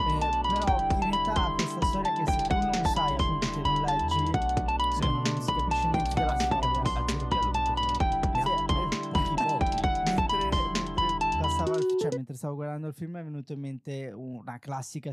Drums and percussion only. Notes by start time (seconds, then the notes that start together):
0.10 closed hi-hat
0.22 closed hi-hat
0.33 closed hi-hat
0.44 closed hi-hat
0.50 closed hi-hat
0.56 closed hi-hat
0.62 closed hi-hat
0.67 kick, closed hi-hat
0.79 closed hi-hat
0.90 kick, closed hi-hat
1.02 closed hi-hat
1.13 closed hi-hat
1.25 closed hi-hat
1.36 kick, closed hi-hat
1.59 snare, closed hi-hat
1.70 closed hi-hat
1.82 kick, closed hi-hat
1.93 closed hi-hat
2.05 closed hi-hat
2.16 closed hi-hat
2.28 kick, closed hi-hat
2.33 closed hi-hat
2.39 closed hi-hat
2.45 closed hi-hat
2.50 kick, closed hi-hat
2.62 closed hi-hat
2.73 snare, closed hi-hat
2.85 kick, closed hi-hat
2.96 closed hi-hat
3.08 closed hi-hat
3.19 kick, open hi-hat
3.42 snare, closed hi-hat
3.54 closed hi-hat
3.65 closed hi-hat
3.76 closed hi-hat
3.88 closed hi-hat
3.99 closed hi-hat
4.11 closed hi-hat
4.19 closed hi-hat
4.26 closed hi-hat
4.34 kick, closed hi-hat
4.42 closed hi-hat
4.49 closed hi-hat
4.57 kick, closed hi-hat
4.69 closed hi-hat
4.80 closed hi-hat
4.92 closed hi-hat
5.03 kick, closed hi-hat
5.26 snare, closed hi-hat
5.37 closed hi-hat
5.49 kick, closed hi-hat
5.60 closed hi-hat
5.72 closed hi-hat
5.83 closed hi-hat
5.94 kick, closed hi-hat
6.00 closed hi-hat
6.06 closed hi-hat
6.12 closed hi-hat
6.17 kick, closed hi-hat
6.29 closed hi-hat
6.40 snare, closed hi-hat
6.51 kick, closed hi-hat
6.63 closed hi-hat
6.75 closed hi-hat
6.86 kick, open hi-hat
7.09 snare, closed hi-hat
7.20 closed hi-hat
7.32 kick, closed hi-hat
7.43 closed hi-hat
7.55 closed hi-hat
7.66 closed hi-hat
7.78 closed hi-hat
7.83 closed hi-hat
7.89 closed hi-hat
7.95 closed hi-hat
8.00 kick, closed hi-hat
8.12 closed hi-hat
8.23 kick, closed hi-hat
8.35 closed hi-hat
8.46 closed hi-hat
8.58 closed hi-hat
8.69 kick, closed hi-hat
8.92 snare, closed hi-hat
9.03 closed hi-hat
9.15 kick, closed hi-hat
9.26 closed hi-hat
9.38 closed hi-hat
9.49 closed hi-hat
9.61 kick, closed hi-hat
9.66 closed hi-hat
9.72 closed hi-hat
9.78 closed hi-hat
9.83 kick, closed hi-hat
9.95 closed hi-hat
10.06 snare, closed hi-hat
10.18 kick, closed hi-hat
10.29 closed hi-hat
10.41 closed hi-hat
10.52 kick, open hi-hat
10.75 snare, closed hi-hat
10.86 closed hi-hat
10.98 closed hi-hat
11.09 closed hi-hat
11.21 closed hi-hat
11.32 closed hi-hat
11.44 closed hi-hat
11.51 closed hi-hat
11.59 closed hi-hat
11.67 closed hi-hat
11.74 closed hi-hat
11.78 closed hi-hat
11.82 closed hi-hat
11.90 closed hi-hat
12.01 closed hi-hat
12.12 closed hi-hat